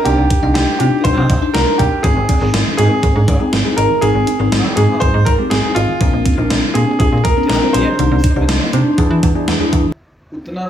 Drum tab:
HH |xxxxxxxx|xxxxxxxx|xxxxxxxx|xxxxxxxx|
SD |--o---o-|--o---o-|--o---o-|--o---o-|
BD |-o--oo-o|oo--oo--|----oo--|oo--oo--|

HH |xxxxxxxx|
SD |--o---o-|
BD |-o--oo-o|